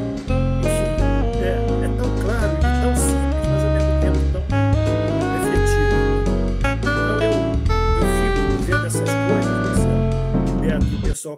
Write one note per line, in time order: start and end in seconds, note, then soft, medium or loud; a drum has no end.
0.00 0.11 A#1 medium
0.00 0.13 G#3 medium
0.00 0.13 C#4 medium
0.00 0.13 G4 soft
0.00 0.13 C5 soft
0.00 0.14 D#5 medium
0.15 muted upright bass stroke soft
0.15 snare soft
0.27 0.94 F1 medium
0.27 0.61 C4 medium
0.27 ride soft
0.62 0.83 F3 medium
0.62 0.83 A#3 medium
0.62 0.83 D#4 medium
0.62 1.03 D#4 loud
0.62 0.83 G#4 medium
0.62 0.83 C5 medium
0.62 hi-hat pedal medium
0.62 ride medium
0.85 ride soft
0.97 1.31 G1 medium
0.97 1.19 F3 medium
0.97 1.19 A#3 medium
0.97 1.24 C#4 medium
0.97 1.19 D#4 soft
0.97 1.19 G#4 medium
0.97 1.19 C#5 medium
0.97 hi-hat pedal medium
0.97 ride medium
1.22 2.05 A#3 medium
1.33 2.35 G#1 medium
1.33 ride medium
1.68 1.88 G#3 medium
1.68 1.89 C4 medium
1.68 1.89 D#4 medium
1.68 1.89 F#4 medium
1.68 1.89 A#4 medium
1.68 ride medium
2.03 2.24 G#3 medium
2.03 2.24 C4 medium
2.03 2.24 D#4 medium
2.03 2.24 F#4 medium
2.03 2.24 A#4 medium
2.03 hi-hat pedal medium
2.03 ride medium
2.15 snare soft
2.26 snare soft
2.26 ride soft
2.38 3.40 C#2 medium
2.38 2.61 D#4 medium
2.38 snare soft
2.38 ride medium
2.61 3.01 B3 medium
2.61 kick medium
2.61 crash medium
2.73 hi-hat pedal medium
2.96 3.08 D#3 medium
2.96 3.08 G#3 medium
2.96 3.08 C#4 medium
2.96 3.33 C#4 medium
2.96 3.08 F#4 medium
2.96 3.09 A#4 medium
2.96 ride soft
3.09 hi-hat pedal medium
3.09 ride medium
3.32 4.37 D#4 medium
3.32 ride soft
3.44 4.33 C#2 medium
3.44 ride medium
3.80 hi-hat pedal soft
3.80 ride medium
4.02 4.14 D#3 medium
4.02 4.14 G#3 medium
4.02 4.14 C#4 medium
4.02 4.14 F#4 medium
4.02 4.14 A#4 medium
4.02 ride soft
4.14 snare soft
4.14 ride medium
4.37 muted upright bass stroke soft
4.37 kick medium
4.49 5.38 G#1 medium
4.49 4.76 C#4 medium
4.49 ride medium
4.73 5.12 D#4 loud
4.73 kick medium
4.73 crash medium
4.85 5.06 E3 medium
4.85 5.06 A3 medium
4.85 5.06 D4 medium
4.85 5.06 G4 medium
4.85 5.06 B4 medium
4.85 hi-hat pedal medium
5.08 5.38 D#3 medium
5.08 5.38 G#3 medium
5.08 5.39 C#4 medium
5.08 5.24 E4 medium
5.08 5.39 F#4 medium
5.08 5.39 A#4 medium
5.08 ride soft
5.21 5.45 F#4 medium
5.21 hi-hat pedal medium
5.21 ride medium
5.42 5.54 D#3 medium
5.42 5.54 G#3 medium
5.42 5.54 C#4 medium
5.42 5.55 F#4 medium
5.42 6.49 G#4 loud
5.42 5.54 A#4 medium
5.42 muted upright bass stroke soft
5.42 ride soft
5.55 6.56 F#1 medium
5.55 ride medium
5.91 6.11 D#3 medium
5.91 6.11 G#3 medium
5.91 6.11 C#4 medium
5.91 6.11 F#4 medium
5.91 6.12 A#4 medium
5.91 ride medium
6.26 6.46 F#3 medium
6.26 6.46 B3 medium
6.26 6.46 E4 medium
6.26 6.46 A#4 medium
6.26 6.47 C#5 medium
6.26 hi-hat pedal medium
6.26 ride medium
6.48 ride soft
6.60 7.62 A1 medium
6.60 6.73 C#4 medium
6.60 ride medium
6.83 7.17 D4 loud
6.83 snare medium
6.83 ride medium
6.95 7.16 E3 medium
6.95 7.16 A3 medium
6.95 7.16 D4 medium
6.95 7.16 G4 medium
6.95 7.16 B4 medium
6.95 hi-hat pedal medium
7.18 7.52 E4 medium
7.18 ride soft
7.30 7.51 D3 medium
7.30 7.51 G3 medium
7.30 7.51 C#4 medium
7.30 7.51 F#4 medium
7.30 7.51 A4 medium
7.30 hi-hat pedal medium
7.30 ride medium
7.54 kick medium
7.54 ride soft
7.65 8.43 E1 medium
7.65 8.05 A4 loud
7.65 ride medium
7.89 kick soft
8.01 8.21 F#3 medium
8.01 8.21 B3 medium
8.01 8.21 E4 medium
8.01 8.60 G4 loud
8.01 8.22 A4 medium
8.01 8.22 C#5 medium
8.01 ride medium
8.35 8.56 D3 medium
8.35 8.56 G3 medium
8.35 8.56 C#4 medium
8.35 8.56 F#4 medium
8.35 8.57 A4 medium
8.35 hi-hat pedal medium
8.35 ride medium
8.47 8.58 G1 medium
8.47 snare soft
8.59 8.70 G#1 medium
8.59 snare soft
8.59 ride soft
8.70 9.72 A1 medium
8.70 8.82 D4 medium
8.70 ride medium
8.93 9.05 E3 medium
8.93 9.05 A3 medium
8.93 9.05 D4 medium
8.93 9.05 G4 medium
8.93 9.05 B4 medium
9.06 9.46 C#4 loud
9.06 hi-hat pedal medium
9.06 ride medium
9.29 9.74 F#3 medium
9.29 9.74 B3 medium
9.29 9.74 E4 medium
9.29 9.74 A4 medium
9.29 9.74 C#5 medium
9.29 ride soft
9.42 9.77 D4 medium
9.42 hi-hat pedal medium
9.42 ride medium
9.64 snare soft
9.64 ride soft
9.75 10.77 F1 medium
9.75 9.96 F#3 medium
9.75 10.43 A3 medium
9.75 9.96 C4 medium
9.75 9.96 D#4 medium
9.75 9.96 F4 medium
9.75 9.96 A4 medium
9.75 ride medium
10.11 ride medium
10.33 10.79 F#3 medium
10.33 10.79 C4 medium
10.33 10.79 D#4 medium
10.33 10.79 F4 medium
10.33 10.79 A4 medium
10.46 hi-hat pedal medium
10.46 high tom medium
10.58 high tom medium
10.69 high tom medium
10.81 10.92 A#1 medium
10.81 kick medium
10.81 crash medium
10.92 11.03 G#1 medium
11.03 11.13 F1 medium
11.03 snare soft